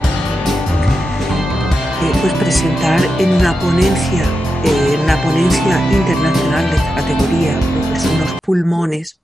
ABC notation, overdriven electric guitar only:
X:1
M:4/4
L:1/8
Q:1/4=142
K:C
V:1 name="Overdriven electric guitar"
[G,,D,G,B,DG]3 [G,,D,G,B,DG]4- [G,,D,G,B,DG] | C, G, D E G, E, D E | F,, A, C F A, F, C F | C, G, D E G, E, D E |
F,, A, C F A, F, C F |]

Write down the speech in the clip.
pulmón, ¿no? Eh, pues presentar en una ponencia, en una ponencia internacional de esta categoría, pues unos pulmones